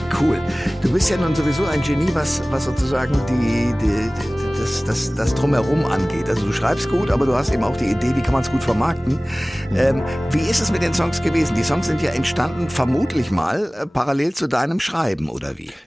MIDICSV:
0, 0, Header, 1, 6, 480
1, 0, Start_track
1, 0, Key_signature, -1, "major"
1, 0, Tempo, 710900
1, 677, Time_signature, 6, 3, 24, 8
1, 3559, Tempo, 737101
1, 4999, Tempo, 809717
1, 5959, Tempo, 884956
1, 6439, Tempo, 916031
1, 8602, End_track
2, 0, Start_track
2, 0, Title_t, "Viola"
2, 0, Program_c, 0, 41
2, 0, Note_on_c, 0, 65, 79
2, 507, Note_off_c, 0, 65, 0
2, 697, Note_on_c, 0, 64, 81
2, 1418, Note_on_c, 0, 62, 77
2, 1428, Note_off_c, 0, 64, 0
2, 1896, Note_on_c, 0, 60, 73
2, 1906, Note_off_c, 0, 62, 0
2, 2137, Note_on_c, 0, 62, 83
2, 2147, Note_off_c, 0, 60, 0
2, 2616, Note_on_c, 0, 65, 76
2, 2626, Note_off_c, 0, 62, 0
2, 2855, Note_on_c, 0, 67, 93
2, 2865, Note_off_c, 0, 65, 0
2, 3388, Note_off_c, 0, 67, 0
2, 3572, Note_on_c, 0, 69, 97
2, 4275, Note_on_c, 0, 67, 92
2, 4285, Note_off_c, 0, 69, 0
2, 4995, Note_on_c, 0, 65, 89
2, 5005, Note_off_c, 0, 67, 0
2, 6194, Note_off_c, 0, 65, 0
2, 6436, Note_on_c, 0, 65, 76
2, 8215, Note_off_c, 0, 65, 0
2, 8602, End_track
3, 0, Start_track
3, 0, Title_t, "Grand piano"
3, 0, Program_c, 1, 0
3, 0, Control_c, 1, 64, 127
3, 0, Note_on_c, 1, 53, 51
3, 0, Note_on_c, 1, 57, 57
3, 0, Note_on_c, 1, 72, 66
3, 0, Note_on_c, 1, 76, 51
3, 642, Note_off_c, 1, 57, 0
3, 650, Note_off_c, 1, 76, 0
3, 657, Note_off_c, 1, 53, 0
3, 666, Note_on_c, 1, 57, 50
3, 677, Note_on_c, 1, 64, 47
3, 686, Note_off_c, 1, 72, 0
3, 687, Control_c, 1, 64, 0
3, 691, Note_on_c, 1, 53, 47
3, 704, Note_on_c, 1, 72, 64
3, 811, Control_c, 1, 64, 127
3, 2085, Note_off_c, 1, 57, 0
3, 2090, Note_off_c, 1, 64, 0
3, 2097, Note_off_c, 1, 53, 0
3, 2104, Note_off_c, 1, 72, 0
3, 2107, Note_on_c, 1, 55, 56
3, 2123, Note_on_c, 1, 62, 47
3, 2124, Note_on_c, 1, 43, 51
3, 2127, Control_c, 1, 64, 0
3, 2133, Note_on_c, 1, 65, 47
3, 2147, Note_on_c, 1, 71, 62
3, 2235, Control_c, 1, 64, 127
3, 2815, Note_off_c, 1, 43, 0
3, 3528, Note_off_c, 1, 55, 0
3, 3536, Note_off_c, 1, 62, 0
3, 3541, Note_off_c, 1, 65, 0
3, 3542, Note_on_c, 1, 58, 54
3, 3548, Note_off_c, 1, 71, 0
3, 3558, Note_on_c, 1, 64, 50
3, 3562, Note_on_c, 1, 48, 57
3, 3567, Control_c, 1, 64, 0
3, 3570, Note_on_c, 1, 67, 49
3, 3581, Note_on_c, 1, 72, 54
3, 3676, Control_c, 1, 64, 127
3, 4241, Note_off_c, 1, 48, 0
3, 4964, Note_off_c, 1, 58, 0
3, 4972, Note_off_c, 1, 64, 0
3, 4978, Note_off_c, 1, 67, 0
3, 4983, Note_off_c, 1, 72, 0
3, 4984, Note_on_c, 1, 57, 54
3, 4998, Note_on_c, 1, 76, 49
3, 5007, Control_c, 1, 64, 0
3, 5009, Note_on_c, 1, 65, 49
3, 5021, Note_on_c, 1, 72, 57
3, 5101, Control_c, 1, 64, 127
3, 6395, Note_off_c, 1, 57, 0
3, 6403, Note_on_c, 1, 57, 63
3, 6418, Note_off_c, 1, 76, 0
3, 6423, Note_off_c, 1, 65, 0
3, 6426, Note_on_c, 1, 76, 53
3, 6428, Note_off_c, 1, 72, 0
3, 6438, Note_on_c, 1, 41, 62
3, 6446, Control_c, 1, 64, 0
3, 6448, Note_on_c, 1, 65, 60
3, 6469, Note_on_c, 1, 72, 68
3, 6530, Control_c, 1, 64, 127
3, 8183, Note_off_c, 1, 57, 0
3, 8205, Note_off_c, 1, 76, 0
3, 8217, Note_off_c, 1, 41, 0
3, 8227, Note_off_c, 1, 65, 0
3, 8248, Note_off_c, 1, 72, 0
3, 8602, End_track
4, 0, Start_track
4, 0, Title_t, "Tonewheel organ"
4, 0, Program_c, 2, 16
4, 0, Note_on_c, 2, 53, 53
4, 0, Note_on_c, 2, 60, 47
4, 0, Note_on_c, 2, 69, 59
4, 0, Note_on_c, 2, 76, 46
4, 652, Note_off_c, 2, 76, 0
4, 653, Note_off_c, 2, 53, 0
4, 653, Note_off_c, 2, 60, 0
4, 654, Note_off_c, 2, 69, 0
4, 671, Note_on_c, 2, 60, 46
4, 671, Note_on_c, 2, 69, 61
4, 675, Note_on_c, 2, 53, 51
4, 682, Note_on_c, 2, 64, 50
4, 2087, Note_off_c, 2, 60, 0
4, 2087, Note_off_c, 2, 69, 0
4, 2089, Note_off_c, 2, 53, 0
4, 2093, Note_off_c, 2, 64, 0
4, 2106, Note_on_c, 2, 59, 45
4, 2114, Note_on_c, 2, 53, 54
4, 2115, Note_on_c, 2, 62, 47
4, 2115, Note_on_c, 2, 65, 48
4, 2155, Note_on_c, 2, 67, 59
4, 2160, Note_off_c, 2, 65, 0
4, 3528, Note_off_c, 2, 59, 0
4, 3532, Note_off_c, 2, 53, 0
4, 3533, Note_off_c, 2, 62, 0
4, 3552, Note_off_c, 2, 67, 0
4, 3579, Note_on_c, 2, 60, 52
4, 3581, Note_on_c, 2, 50, 38
4, 3581, Note_on_c, 2, 58, 46
4, 3582, Note_on_c, 2, 67, 58
4, 3613, Note_off_c, 2, 50, 0
4, 3625, Note_on_c, 2, 52, 51
4, 4982, Note_off_c, 2, 60, 0
4, 4983, Note_off_c, 2, 58, 0
4, 4984, Note_off_c, 2, 67, 0
4, 5002, Note_on_c, 2, 60, 42
4, 5002, Note_on_c, 2, 69, 54
4, 5005, Note_off_c, 2, 52, 0
4, 5006, Note_on_c, 2, 53, 49
4, 5006, Note_on_c, 2, 76, 45
4, 6420, Note_off_c, 2, 60, 0
4, 6420, Note_off_c, 2, 69, 0
4, 6421, Note_off_c, 2, 53, 0
4, 6421, Note_off_c, 2, 76, 0
4, 6442, Note_on_c, 2, 76, 58
4, 6443, Note_on_c, 2, 60, 52
4, 6447, Note_on_c, 2, 53, 61
4, 6447, Note_on_c, 2, 69, 66
4, 8221, Note_off_c, 2, 76, 0
4, 8222, Note_off_c, 2, 60, 0
4, 8226, Note_off_c, 2, 53, 0
4, 8226, Note_off_c, 2, 69, 0
4, 8602, End_track
5, 0, Start_track
5, 0, Title_t, "Fingered electric bass"
5, 0, Program_c, 3, 33
5, 0, Note_on_c, 3, 28, 80
5, 413, Note_off_c, 3, 28, 0
5, 441, Note_on_c, 3, 31, 79
5, 660, Note_off_c, 3, 31, 0
5, 684, Note_on_c, 3, 29, 82
5, 1133, Note_off_c, 3, 29, 0
5, 1160, Note_on_c, 3, 28, 78
5, 1852, Note_off_c, 3, 28, 0
5, 1878, Note_on_c, 3, 29, 72
5, 2099, Note_off_c, 3, 29, 0
5, 2121, Note_on_c, 3, 31, 85
5, 2573, Note_off_c, 3, 31, 0
5, 2601, Note_on_c, 3, 29, 88
5, 3320, Note_off_c, 3, 29, 0
5, 3320, Note_on_c, 3, 35, 75
5, 3541, Note_off_c, 3, 35, 0
5, 3559, Note_on_c, 3, 36, 82
5, 4002, Note_off_c, 3, 36, 0
5, 4022, Note_on_c, 3, 34, 79
5, 4721, Note_off_c, 3, 34, 0
5, 4747, Note_on_c, 3, 31, 75
5, 4977, Note_off_c, 3, 31, 0
5, 5000, Note_on_c, 3, 29, 80
5, 5443, Note_off_c, 3, 29, 0
5, 5468, Note_on_c, 3, 28, 80
5, 6174, Note_off_c, 3, 28, 0
5, 6192, Note_on_c, 3, 31, 69
5, 6418, Note_off_c, 3, 31, 0
5, 6439, Note_on_c, 3, 29, 76
5, 8218, Note_off_c, 3, 29, 0
5, 8602, End_track
6, 0, Start_track
6, 0, Title_t, "Drums"
6, 87, Note_on_c, 9, 38, 50
6, 155, Note_off_c, 9, 38, 0
6, 326, Note_on_c, 9, 38, 60
6, 393, Note_off_c, 9, 38, 0
6, 447, Note_on_c, 9, 38, 83
6, 515, Note_off_c, 9, 38, 0
6, 566, Note_on_c, 9, 38, 70
6, 634, Note_off_c, 9, 38, 0
6, 681, Note_on_c, 9, 49, 76
6, 682, Note_on_c, 9, 36, 100
6, 749, Note_off_c, 9, 36, 0
6, 749, Note_off_c, 9, 49, 0
6, 926, Note_on_c, 9, 42, 43
6, 994, Note_off_c, 9, 42, 0
6, 1165, Note_on_c, 9, 42, 46
6, 1232, Note_off_c, 9, 42, 0
6, 1399, Note_on_c, 9, 42, 69
6, 1404, Note_on_c, 9, 37, 105
6, 1466, Note_off_c, 9, 42, 0
6, 1472, Note_off_c, 9, 37, 0
6, 1639, Note_on_c, 9, 42, 41
6, 1707, Note_off_c, 9, 42, 0
6, 1877, Note_on_c, 9, 42, 39
6, 1878, Note_on_c, 9, 36, 72
6, 1945, Note_off_c, 9, 42, 0
6, 1946, Note_off_c, 9, 36, 0
6, 2118, Note_on_c, 9, 42, 88
6, 2119, Note_on_c, 9, 36, 99
6, 2185, Note_off_c, 9, 42, 0
6, 2187, Note_off_c, 9, 36, 0
6, 2359, Note_on_c, 9, 42, 42
6, 2427, Note_off_c, 9, 42, 0
6, 2598, Note_on_c, 9, 42, 47
6, 2600, Note_on_c, 9, 36, 71
6, 2665, Note_off_c, 9, 42, 0
6, 2667, Note_off_c, 9, 36, 0
6, 2835, Note_on_c, 9, 42, 67
6, 2840, Note_on_c, 9, 37, 96
6, 2902, Note_off_c, 9, 42, 0
6, 2908, Note_off_c, 9, 37, 0
6, 3079, Note_on_c, 9, 42, 38
6, 3147, Note_off_c, 9, 42, 0
6, 3316, Note_on_c, 9, 42, 43
6, 3383, Note_off_c, 9, 42, 0
6, 3558, Note_on_c, 9, 42, 78
6, 3561, Note_on_c, 9, 36, 99
6, 3623, Note_off_c, 9, 42, 0
6, 3626, Note_off_c, 9, 36, 0
6, 3793, Note_on_c, 9, 42, 41
6, 3859, Note_off_c, 9, 42, 0
6, 4028, Note_on_c, 9, 42, 45
6, 4093, Note_off_c, 9, 42, 0
6, 4268, Note_on_c, 9, 42, 71
6, 4273, Note_on_c, 9, 37, 94
6, 4333, Note_off_c, 9, 42, 0
6, 4338, Note_off_c, 9, 37, 0
6, 4507, Note_on_c, 9, 42, 38
6, 4572, Note_off_c, 9, 42, 0
6, 4749, Note_on_c, 9, 36, 77
6, 4750, Note_on_c, 9, 42, 40
6, 4814, Note_off_c, 9, 36, 0
6, 4815, Note_off_c, 9, 42, 0
6, 4997, Note_on_c, 9, 42, 84
6, 4999, Note_on_c, 9, 36, 92
6, 5057, Note_off_c, 9, 42, 0
6, 5058, Note_off_c, 9, 36, 0
6, 5230, Note_on_c, 9, 42, 42
6, 5290, Note_off_c, 9, 42, 0
6, 5468, Note_on_c, 9, 36, 69
6, 5470, Note_on_c, 9, 42, 44
6, 5471, Note_on_c, 9, 37, 22
6, 5527, Note_off_c, 9, 36, 0
6, 5530, Note_off_c, 9, 37, 0
6, 5530, Note_off_c, 9, 42, 0
6, 5706, Note_on_c, 9, 42, 66
6, 5710, Note_on_c, 9, 37, 97
6, 5765, Note_off_c, 9, 42, 0
6, 5770, Note_off_c, 9, 37, 0
6, 5958, Note_on_c, 9, 42, 36
6, 6012, Note_off_c, 9, 42, 0
6, 6191, Note_on_c, 9, 42, 42
6, 6245, Note_off_c, 9, 42, 0
6, 8602, End_track
0, 0, End_of_file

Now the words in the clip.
Cool. Du bist ja nun sowieso ein Genie, was, was sozusagen die, die, die das, das, das Drumherum angeht. Also du schreibst gut, aber du hast eben auch die Idee, wie kann man es gut vermarkten. Ja. Ähm, wie ist es mit den Songs gewesen? Die Songs sind ja entstanden, vermutlich mal, äh, parallel zu deinem Schreiben, oder wie?